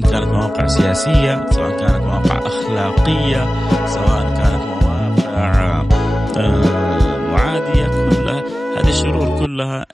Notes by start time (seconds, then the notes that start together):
0.03 A1 C#3 A3 B3 C#4 G#4 A4 B4, kick, closed hi-hat
0.13 B4
0.41 E5, closed hi-hat
0.59 C#2
0.75 A3 B3 G#4 B4, snare, closed hi-hat
0.83 C#4
1.14 kick, closed hi-hat
1.34 snare
1.51 C#5 E5 G#5 B5, kick, closed hi-hat
1.88 B1, kick, closed hi-hat
2.02 A#4
2.09 B4
2.24 C#5, snare, closed hi-hat
2.42 closed hi-hat
2.61 A4, snare, closed hi-hat
2.95 A1 A3 C#4 B4 G#5, kick, closed hi-hat
3.34 closed hi-hat
3.68 A3 C#4 G#4 B4, snare, closed hi-hat
4.07 C#2 C#5, kick, closed hi-hat
4.27 E5, snare
4.44 kick, closed hi-hat
4.53 F#5
4.81 E2, kick, closed hi-hat
4.99 A2
5.17 E5, snare, closed hi-hat
5.36 F#2
5.40 G#5
5.54 G#1, kick, closed hi-hat
5.64 B5
5.89 A1 A3 C#4 E4 G#4 B4 E5 F#5, kick, crash
6.27 G#4, closed hi-hat
6.46 C#2
6.61 A3 C#4 E4 G#4 B4, snare, closed hi-hat
7.00 kick, closed hi-hat
7.37 B4, kick, closed hi-hat
7.74 B1, kick, closed hi-hat
7.92 closed hi-hat
8.11 snare, closed hi-hat
8.28 closed hi-hat
8.48 B4, snare, open hi-hat
8.82 D#2 C#4 D#4 F#4 A4 D#5 A5, kick, closed hi-hat
9.21 D#5, closed hi-hat
9.43 F#5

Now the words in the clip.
كانت مواقع سياسية سواء كانت مواقع أخلاقية سواء كانت مواقع آه، معادية كلها هذه الشرور كلها